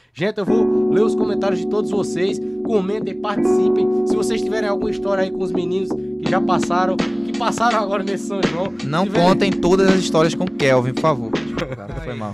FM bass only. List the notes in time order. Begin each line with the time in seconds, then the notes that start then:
0.48 E1
1.21 B1
1.93 A1
2.29 G1
2.65 A1
3.01 D#1
3.38 E1
4.10 B1
4.82 A1
5.18 F#1
5.55 B1
5.91 D2
6.26 D#2
6.99 A#1
7.71 C#2
8.07 D#2
8.43 F2
8.79 D2
9.16 D#2
9.88 C#2
10.61 C2
10.97 C#2
11.33 D#2